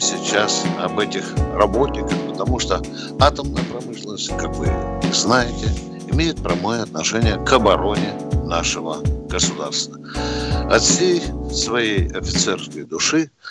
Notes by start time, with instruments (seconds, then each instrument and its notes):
Already playing: tine electric piano E3 G3 A#3 C#4 F#4
0.14 shaker
0.27 tine electric piano E3 G3 A#3 C#4 F#4, clean electric guitar A#3 G4, closed hi-hat, shaker
0.51 clean electric guitar C#4 A#4
0.64 finger snap, snare, shaker
0.88 clean electric guitar A#3 F#4, shaker
1.00 closed hi-hat, shaker
1.24 shaker
1.37 fingered electric bass B1, tine electric piano D3 A3 B3 C#4 F#4, kick, closed hi-hat, shaker
1.61 shaker
1.73 tine electric piano D3 A3 B3 C#4 E4, shaker
2.09 finger snap, snare, closed hi-hat, shaker
2.34 shaker
2.45 fingered electric bass B1, kick, shaker
2.84 closed hi-hat, shaker
3.07 shaker
3.20 kick, shaker
3.44 fingered electric bass C#2, shaker
3.56 finger snap, snare, closed hi-hat, shaker
3.80 shaker
3.93 shaker
4.29 fingered electric bass F#1, tine electric piano E3 F#3 A#3 C#4 F#4, closed hi-hat, shaker
4.53 shaker
4.65 tine electric piano E3 F#3 A#3 C#4 F#4, kick, shaker
5.02 finger snap, snare, closed hi-hat, shaker
5.26 shaker
5.38 fingered electric bass F#1, shaker
5.66 kick
5.76 closed hi-hat, shaker
5.99 shaker
6.12 kick, shaker
6.36 fingered electric bass G1, shaker
6.49 finger snap, snare, closed hi-hat, shaker
6.73 shaker
6.85 shaker
7.22 fingered electric bass B1, tine electric piano D3 A3 B3 C#4 F#4, kick, closed hi-hat, shaker
7.46 shaker
7.58 tine electric piano D3 A3 B3 C#4 A4, shaker
7.95 finger snap, snare, closed hi-hat, shaker
8.19 shaker
8.31 fingered electric bass B1, kick, shaker
8.70 closed hi-hat, shaker
8.92 shaker
9.05 kick, shaker
9.29 fingered electric bass C#2, shaker
9.42 finger snap, snare, closed hi-hat, shaker
9.65 shaker
9.78 shaker
10.15 fingered electric bass B1, tine electric piano D3 A3 B3 C#4 A4, closed hi-hat, shaker
10.39 shaker
10.51 tine electric piano D3 A3 B3 C#4 F#4, kick, shaker
10.88 finger snap, snare, closed hi-hat, shaker
11.12 shaker
11.23 fingered electric bass B1, shaker
11.49 shaker
11.62 closed hi-hat, shaker
11.85 shaker
11.97 kick, shaker
12.22 fingered electric bass C#2
12.34 finger snap, snare, closed hi-hat, shaker
12.58 shaker
12.71 shaker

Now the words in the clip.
сейчас об этих работниках? Потому что атомная промышленность, как вы знаете, имеет прямое отношение к обороне нашего государства. От всей своей офицерской души